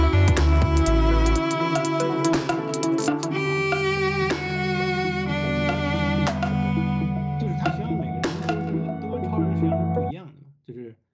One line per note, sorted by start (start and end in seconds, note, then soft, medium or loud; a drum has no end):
0.00 3.28 D3 medium
0.00 3.28 C#4 medium
0.00 0.14 E4 loud
0.00 3.28 E4 medium
0.00 3.28 F#4 medium
0.00 0.11 E5 loud
0.13 0.30 F#2 loud
0.13 0.39 D4 loud
0.28 0.32 B4 loud
0.28 kick loud
0.28 closed hi-hat medium
0.37 0.81 D2 loud
0.37 2.83 E4 loud
0.37 0.50 F#4 medium
0.37 snare loud
0.37 closed hi-hat medium
0.52 0.60 E4 loud
0.62 kick loud
0.77 0.82 E4 loud
0.77 closed hi-hat medium
0.86 1.36 A1 medium
0.86 0.99 E5 loud
0.86 closed hi-hat medium
1.11 1.19 B4 loud
1.26 1.34 F#4 medium
1.26 closed hi-hat medium
1.36 1.48 E4 loud
1.36 closed hi-hat medium
1.51 closed hi-hat soft
1.60 1.68 E4 loud
1.75 1.83 E5 loud
1.75 cross-stick medium
1.75 closed hi-hat medium
1.85 closed hi-hat medium
2.00 2.05 B4 loud
2.00 closed hi-hat soft
2.09 2.22 F#4 medium
2.25 2.32 E4 loud
2.25 closed hi-hat medium
2.34 cross-stick medium
2.34 snare loud
2.34 closed hi-hat medium
2.49 2.54 E4 loud
2.49 cross-stick medium
2.49 closed hi-hat soft
2.59 2.73 A4 medium
2.74 closed hi-hat medium
2.83 2.96 E4 medium
2.83 closed hi-hat medium
2.98 3.03 A4 medium
2.98 closed hi-hat soft
3.00 closed hi-hat soft
3.02 closed hi-hat soft
3.04 closed hi-hat soft
3.06 3.15 D4 loud
3.06 cross-stick soft
3.06 closed hi-hat soft
3.23 3.28 E4 medium
3.23 closed hi-hat medium
3.32 7.22 E2 medium
3.32 7.22 D3 medium
3.32 7.22 G3 medium
3.32 3.45 E4 loud
3.32 4.32 G4 loud
3.32 10.11 F#5 medium
3.57 3.64 E4 medium
3.72 3.80 E5 medium
3.72 cross-stick soft
3.97 4.01 B4 medium
4.21 4.29 E4 loud
4.31 5.28 F#4 loud
4.31 snare loud
4.46 4.51 E4 medium
4.55 4.68 E5 loud
4.80 4.87 B4 loud
4.95 5.03 G4 medium
5.04 5.17 E4 loud
5.29 6.29 D4 medium
5.29 5.37 E4 loud
5.44 5.52 E5 medium
5.69 5.73 B4 loud
5.69 cross-stick soft
5.78 5.91 G4 medium
5.93 6.01 E4 loud
6.18 6.23 E4 loud
6.27 7.01 B3 medium
6.27 6.40 E5 loud
6.27 cross-stick soft
6.27 snare loud
6.43 cross-stick medium
6.52 6.60 B4 loud
6.67 6.75 G4 medium
6.77 6.89 E4 medium
7.01 7.09 E4 loud
7.16 7.24 E5 loud
7.26 10.11 F#2 medium
7.26 10.11 E3 medium
7.26 10.11 A3 medium
7.41 7.46 B4 medium
7.50 7.63 F#4 medium
7.66 7.73 E4 loud
7.66 cross-stick soft
7.90 7.95 E4 loud
8.00 8.12 E5 loud
8.24 8.32 B4 loud
8.24 snare loud
8.39 8.47 F#4 medium
8.49 8.61 E4 loud
8.49 cross-stick medium
8.73 8.81 E4 loud
8.88 8.96 E5 loud
9.13 9.18 B4 medium
9.22 9.35 F#4 medium
9.38 9.45 E4 medium
9.62 9.67 E4 loud
9.72 9.84 E5 loud
9.96 10.04 B4 loud